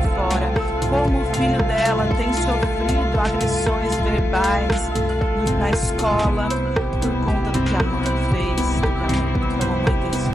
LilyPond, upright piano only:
\new Staff \with { instrumentName = "Upright piano" } { \time 4/4 \key f \lydian \tempo 4 = 116 a'8 a8 a'8 f'8 a8 f''8 a'8 a8 | a'8 f'8 a8 f''8 a'8 a8 a'8 f'8 | a8 f''8 a'8 a8 a'8 c'8 f'8 a'8 | b8 c''8 g'8 b8 g'8 c'8 b8 c''8 |
g'8 b8 g'8 c'8 b8 c''8 g'8 b8 | }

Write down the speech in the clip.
fora, como o filho dela tem sofrido agressões verbais no, na escola por conta do que a mãe fez, do que a mãe, do como a mãe tem se